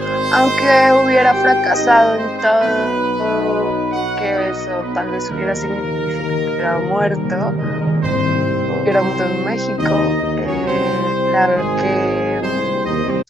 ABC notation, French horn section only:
X:1
M:3/4
L:1/16
Q:1/4=68
K:Ab
V:1 name="French horn section"
[A,C]8 [A,C]4 | [^F,^D]8 [F,D]4 | [F,E]4 E,2 F,2 G,2 A,2 | C4 C4 E2 E D |
C4 A,4 C2 E C |]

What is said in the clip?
aunque hubiera fracasado en todo, que eso tal vez hubiera significado que era muerto, hubiera muerto en México, eh, la que mm,